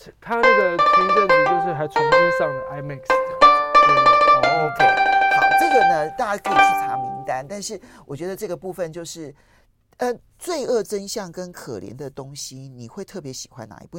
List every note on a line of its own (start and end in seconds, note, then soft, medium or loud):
0.43 0.74 C5 medium
0.79 0.84 D5 soft
0.86 0.91 D5 soft
0.93 0.99 D5 soft
1.01 1.06 D5 soft
1.09 1.14 D5 soft
1.16 1.22 D5 soft
1.29 1.44 C5 medium
1.46 1.92 G4 medium
1.96 2.10 A#4 medium
2.12 3.05 C5 medium
3.10 3.40 C5 medium
3.41 5.61 D3 medium
3.41 3.72 D5 medium
3.75 3.81 D5 medium
3.83 3.88 D5 medium
3.89 3.96 D5 medium
3.97 4.04 D5 medium
4.06 4.12 D5 medium
4.13 4.19 D5 medium
4.21 4.26 D5 medium
4.27 4.34 D5 medium
4.43 4.77 F5 medium
4.79 6.45 G3 soft
4.79 4.87 G5 medium
4.88 4.96 G5 soft
4.97 5.04 G5 medium
5.06 5.11 G5 soft
5.12 5.20 G5 soft
5.21 5.30 G5 soft
5.31 5.40 G5 soft
5.42 5.50 G5 soft
5.51 5.60 G5 soft
5.61 5.70 G5 soft
5.71 5.80 G5 soft
5.81 5.90 G5 soft
6.46 10.80 G3 soft
6.51 10.86 D4 soft
6.56 10.90 G4 soft
6.56 10.89 G5 medium